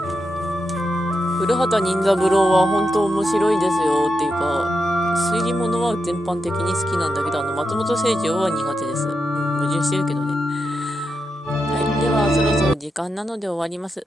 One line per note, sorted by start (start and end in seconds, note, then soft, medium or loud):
0.00 2.20 F2 soft
0.00 0.75 A3 soft
0.00 2.14 F4 medium
0.00 1.45 A4 soft
0.00 0.78 D5 medium
0.07 2.15 D6 soft
0.40 2.20 F3 soft
0.76 1.80 A3 soft
0.76 1.12 C5 medium
1.11 2.20 D4 soft
1.11 1.84 E5 medium
1.47 3.57 A4 soft
1.81 2.85 A3 soft
1.81 2.17 F5 medium
2.16 4.34 E2 soft
2.16 4.31 E4 medium
2.16 2.95 G5 medium
2.16 3.18 C#6 soft
2.51 4.33 E3 soft
2.86 3.93 A3 soft
3.22 4.33 C#4 soft
3.22 4.28 A5 medium
3.22 4.30 C#6 medium
3.58 5.74 A4 soft
3.94 5.02 A3 soft
4.30 6.51 F2 medium
4.30 6.46 F4 medium
4.30 5.42 F5 medium
4.30 5.39 D6 medium
4.67 6.51 F3 soft
5.04 6.11 A3 soft
5.40 7.23 D4 soft
5.40 5.77 D5 medium
5.40 6.17 D6 medium
5.75 6.51 A4 soft
6.12 6.51 A3 soft
6.46 7.68 G2 soft
6.46 7.62 G4 medium
6.46 7.27 A#4 medium
6.46 7.67 D6 soft
6.85 7.68 A#3 soft
7.25 7.69 D4 soft
7.25 8.48 E4 soft
7.25 7.67 F5 medium
7.64 8.96 A2 soft
7.64 8.59 A3 soft
7.64 8.10 E5 medium
7.64 8.29 C#6 soft
8.07 9.35 A3 soft
8.07 8.51 D5 medium
8.28 8.70 E6 soft
8.49 8.96 C#4 soft
8.49 8.96 E4 soft
8.49 8.92 C#5 soft
8.92 11.47 D3 soft
8.92 11.09 D4 soft
8.92 10.18 D5 medium
8.92 10.09 F6 soft
9.36 12.67 A3 soft
9.79 11.08 D4 soft
10.21 12.24 F4 soft
10.21 10.66 F6 soft
10.64 12.67 A4 soft
10.64 11.08 E6 soft
11.07 11.86 D4 soft
11.07 11.48 D6 soft
11.47 12.73 D2 medium
11.47 12.62 D3 soft
11.47 12.21 A3 medium
11.47 12.60 A3 soft
11.47 12.60 D4 soft
11.47 12.59 F4 soft
11.47 12.60 F4 soft
11.47 12.27 A4 medium
11.47 12.60 A4 soft
11.47 12.73 D5 medium
11.47 12.21 A5 medium
11.87 12.24 D4 soft
12.23 12.73 D4 soft
12.23 12.63 E4 medium
12.23 12.67 F4 soft
12.23 12.64 E5 medium
12.23 12.63 E6 medium
12.63 12.73 D3 soft
12.63 12.73 G3 soft
12.63 12.73 A#3 soft
12.63 12.73 D4 soft
12.63 12.73 E4 soft
12.63 12.73 G4 soft
12.63 12.73 G4 medium
12.63 12.73 A#4 soft
12.63 12.73 D5 soft
12.63 12.73 D6 medium